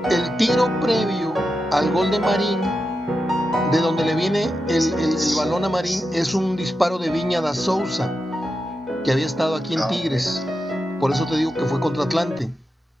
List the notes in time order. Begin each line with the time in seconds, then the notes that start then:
0.04 B1 B4 D#5 F#5
0.48 D#3 F#3 D#4 F#4 B4
0.93 D#3 F#3 D#4
1.35 C#2 F#4 A#4 C#5
1.81 E3 F#3 A#3
2.01 E5
2.23 E3 F#3 A#3 A#4 C#5 F#5
2.62 B1 G#5
3.08 D#3 F#3 B3
3.29 A#5
3.53 D#3 F#3 B3 D#5 F#5 B5
3.97 G#1 D#3 G#3 B3 B4 D#5 G#5
4.43 E2 E3 G#3 C#4
4.67 B4
4.92 E2 F#3 A#3 C#4 F#4 A#4 C#5
5.43 D#2 F#4 B4 D#5
6.01 F#3 B3
6.59 F#3 B3
7.07 B1 D#5
7.56 F#3 B3 D#4
7.79 E5
8.01 F#3 B3 D#4 F#5
8.33 A#5
8.42 B1 G#5
8.87 G#3 C#4 E4 B4
9.36 G#3 C#4 E4
9.79 A#1 C#5
10.26 F#3 C#4 E4
10.35 E5
10.48 D#5
10.69 F#3 C#4 E4 E5
11.12 B1 F#5
11.55 F#3 D#4 B4
12.01 F#3 D#4
12.20 D#5
12.31 C#5